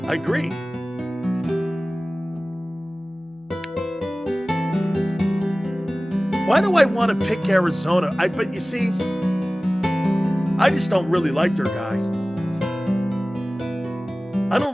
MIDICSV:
0, 0, Header, 1, 2, 480
1, 0, Start_track
1, 0, Key_signature, 1, "minor"
1, 0, Tempo, 936037
1, 256, Tempo, 995025
1, 733, Time_signature, 3, 2, 24, 8
1, 2176, Tempo, 914634
1, 3136, Tempo, 894188
1, 4576, Tempo, 843882
1, 5536, Tempo, 960000
1, 6496, Tempo, 986842
1, 7495, End_track
2, 0, Start_track
2, 0, Title_t, "Nylon-string guitar"
2, 0, Program_c, 0, 24
2, 0, Note_on_c, 0, 45, 47
2, 0, Note_on_c, 0, 60, 41
2, 0, Note_on_c, 0, 67, 60
2, 18, Note_on_c, 0, 64, 45
2, 135, Note_on_c, 0, 52, 38
2, 233, Note_off_c, 0, 67, 0
2, 240, Note_off_c, 0, 45, 0
2, 256, Note_off_c, 0, 60, 0
2, 257, Note_off_c, 0, 52, 0
2, 257, Note_off_c, 0, 64, 0
2, 258, Note_on_c, 0, 66, 64
2, 261, Note_on_c, 0, 47, 47
2, 371, Note_on_c, 0, 59, 37
2, 491, Note_on_c, 0, 63, 41
2, 609, Note_on_c, 0, 54, 39
2, 705, Note_off_c, 0, 54, 0
2, 707, Note_on_c, 0, 52, 47
2, 709, Note_off_c, 0, 59, 0
2, 715, Note_off_c, 0, 66, 0
2, 715, Note_on_c, 0, 59, 36
2, 721, Note_off_c, 0, 47, 0
2, 725, Note_on_c, 0, 64, 35
2, 731, Note_on_c, 0, 67, 59
2, 733, Note_off_c, 0, 63, 0
2, 1703, Note_off_c, 0, 64, 0
2, 1705, Note_on_c, 0, 71, 65
2, 1711, Note_on_c, 0, 64, 50
2, 1819, Note_off_c, 0, 64, 0
2, 1824, Note_off_c, 0, 71, 0
2, 1831, Note_on_c, 0, 72, 59
2, 1837, Note_on_c, 0, 64, 50
2, 1924, Note_off_c, 0, 67, 0
2, 1944, Note_off_c, 0, 64, 0
2, 1949, Note_off_c, 0, 72, 0
2, 1951, Note_on_c, 0, 71, 57
2, 1956, Note_on_c, 0, 62, 50
2, 2062, Note_off_c, 0, 62, 0
2, 2067, Note_off_c, 0, 71, 0
2, 2071, Note_on_c, 0, 67, 56
2, 2072, Note_off_c, 0, 59, 0
2, 2077, Note_on_c, 0, 59, 43
2, 2145, Note_off_c, 0, 52, 0
2, 2176, Note_off_c, 0, 59, 0
2, 2177, Note_off_c, 0, 67, 0
2, 2179, Note_on_c, 0, 69, 86
2, 2182, Note_on_c, 0, 52, 58
2, 2185, Note_on_c, 0, 60, 61
2, 2293, Note_off_c, 0, 60, 0
2, 2297, Note_off_c, 0, 69, 0
2, 2304, Note_on_c, 0, 55, 42
2, 2307, Note_on_c, 0, 66, 66
2, 2316, Note_on_c, 0, 57, 47
2, 2418, Note_off_c, 0, 57, 0
2, 2421, Note_on_c, 0, 67, 76
2, 2422, Note_off_c, 0, 66, 0
2, 2427, Note_on_c, 0, 59, 49
2, 2533, Note_off_c, 0, 59, 0
2, 2539, Note_off_c, 0, 67, 0
2, 2544, Note_off_c, 0, 55, 0
2, 2550, Note_on_c, 0, 55, 42
2, 2550, Note_on_c, 0, 66, 66
2, 2555, Note_on_c, 0, 57, 46
2, 2658, Note_off_c, 0, 57, 0
2, 2664, Note_off_c, 0, 66, 0
2, 2666, Note_on_c, 0, 67, 62
2, 2675, Note_on_c, 0, 59, 46
2, 2786, Note_on_c, 0, 60, 42
2, 2903, Note_off_c, 0, 59, 0
2, 2910, Note_on_c, 0, 59, 48
2, 3026, Note_off_c, 0, 55, 0
2, 3032, Note_on_c, 0, 55, 38
2, 3123, Note_off_c, 0, 67, 0
2, 3141, Note_off_c, 0, 59, 0
2, 3145, Note_on_c, 0, 69, 70
2, 3146, Note_off_c, 0, 60, 0
2, 3147, Note_on_c, 0, 59, 44
2, 3152, Note_on_c, 0, 60, 60
2, 3259, Note_off_c, 0, 55, 0
2, 3266, Note_on_c, 0, 55, 39
2, 3381, Note_off_c, 0, 59, 0
2, 3387, Note_on_c, 0, 59, 47
2, 3501, Note_off_c, 0, 55, 0
2, 3507, Note_on_c, 0, 55, 44
2, 3597, Note_off_c, 0, 52, 0
2, 3601, Note_off_c, 0, 69, 0
2, 3602, Note_off_c, 0, 60, 0
2, 3617, Note_on_c, 0, 51, 54
2, 3617, Note_on_c, 0, 71, 88
2, 3621, Note_off_c, 0, 55, 0
2, 3621, Note_off_c, 0, 59, 0
2, 3623, Note_on_c, 0, 63, 66
2, 3733, Note_on_c, 0, 54, 49
2, 3862, Note_on_c, 0, 59, 49
2, 3975, Note_off_c, 0, 54, 0
2, 3982, Note_on_c, 0, 54, 44
2, 4097, Note_off_c, 0, 59, 0
2, 4104, Note_on_c, 0, 59, 46
2, 4220, Note_off_c, 0, 63, 0
2, 4222, Note_on_c, 0, 60, 42
2, 4339, Note_off_c, 0, 59, 0
2, 4345, Note_on_c, 0, 59, 54
2, 4458, Note_off_c, 0, 54, 0
2, 4465, Note_on_c, 0, 54, 47
2, 4556, Note_off_c, 0, 71, 0
2, 4574, Note_off_c, 0, 59, 0
2, 4578, Note_on_c, 0, 71, 90
2, 4580, Note_on_c, 0, 59, 54
2, 4582, Note_off_c, 0, 60, 0
2, 4584, Note_on_c, 0, 63, 68
2, 4698, Note_off_c, 0, 54, 0
2, 4705, Note_on_c, 0, 54, 49
2, 4811, Note_off_c, 0, 59, 0
2, 4818, Note_on_c, 0, 59, 52
2, 4932, Note_off_c, 0, 54, 0
2, 4939, Note_on_c, 0, 54, 48
2, 5034, Note_off_c, 0, 51, 0
2, 5037, Note_off_c, 0, 63, 0
2, 5037, Note_off_c, 0, 71, 0
2, 5053, Note_on_c, 0, 52, 68
2, 5055, Note_off_c, 0, 59, 0
2, 5056, Note_off_c, 0, 54, 0
2, 5056, Note_on_c, 0, 69, 87
2, 5062, Note_on_c, 0, 60, 77
2, 5172, Note_on_c, 0, 55, 56
2, 5289, Note_on_c, 0, 59, 55
2, 5404, Note_off_c, 0, 55, 0
2, 5411, Note_on_c, 0, 55, 44
2, 5517, Note_off_c, 0, 60, 0
2, 5517, Note_off_c, 0, 69, 0
2, 5535, Note_off_c, 0, 59, 0
2, 5537, Note_on_c, 0, 67, 72
2, 5541, Note_on_c, 0, 59, 58
2, 5652, Note_on_c, 0, 60, 45
2, 5767, Note_off_c, 0, 59, 0
2, 5773, Note_on_c, 0, 59, 51
2, 5891, Note_off_c, 0, 55, 0
2, 5897, Note_on_c, 0, 55, 49
2, 5995, Note_off_c, 0, 52, 0
2, 5997, Note_off_c, 0, 67, 0
2, 6017, Note_off_c, 0, 55, 0
2, 6017, Note_off_c, 0, 59, 0
2, 6017, Note_off_c, 0, 60, 0
2, 6022, Note_on_c, 0, 45, 60
2, 6023, Note_on_c, 0, 72, 79
2, 6027, Note_on_c, 0, 64, 69
2, 6147, Note_on_c, 0, 55, 41
2, 6262, Note_on_c, 0, 60, 48
2, 6381, Note_on_c, 0, 52, 40
2, 6480, Note_off_c, 0, 72, 0
2, 6481, Note_off_c, 0, 64, 0
2, 6485, Note_off_c, 0, 45, 0
2, 6500, Note_off_c, 0, 52, 0
2, 6500, Note_off_c, 0, 60, 0
2, 6501, Note_on_c, 0, 72, 88
2, 6502, Note_off_c, 0, 55, 0
2, 6504, Note_on_c, 0, 47, 61
2, 6509, Note_on_c, 0, 64, 70
2, 6625, Note_on_c, 0, 55, 39
2, 6740, Note_off_c, 0, 64, 0
2, 6746, Note_on_c, 0, 64, 47
2, 6861, Note_on_c, 0, 59, 36
2, 6960, Note_off_c, 0, 72, 0
2, 6980, Note_off_c, 0, 64, 0
2, 6980, Note_on_c, 0, 71, 57
2, 6986, Note_on_c, 0, 64, 45
2, 7100, Note_on_c, 0, 66, 35
2, 7210, Note_off_c, 0, 64, 0
2, 7216, Note_on_c, 0, 64, 45
2, 7333, Note_off_c, 0, 55, 0
2, 7338, Note_on_c, 0, 55, 39
2, 7439, Note_off_c, 0, 71, 0
2, 7440, Note_off_c, 0, 47, 0
2, 7456, Note_off_c, 0, 64, 0
2, 7457, Note_off_c, 0, 55, 0
2, 7458, Note_off_c, 0, 59, 0
2, 7458, Note_off_c, 0, 66, 0
2, 7460, Note_on_c, 0, 47, 49
2, 7464, Note_on_c, 0, 63, 50
2, 7464, Note_on_c, 0, 71, 74
2, 7495, Note_off_c, 0, 47, 0
2, 7495, Note_off_c, 0, 63, 0
2, 7495, Note_off_c, 0, 71, 0
2, 7495, End_track
0, 0, End_of_file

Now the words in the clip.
I agree. Why do I want to pick Arizona? I but you see, I just don't really like their guy. I don't